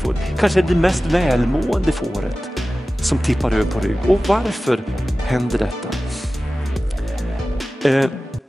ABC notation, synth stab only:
X:1
M:4/4
L:1/16
Q:1/4=143
K:Bphr
V:1 name="Synth stab"
z [G,Fe] z4 [G,Fe] z4 [G,Fe]4- [G,Fe] | z [B,Ad] z4 [B,Ad] z8 z | z [B,Ad] z4 [B,Ad] z8 z | z [B,Ad] z4 [B,Ad] z8 z |
z6 [B,Ad] z8 z |]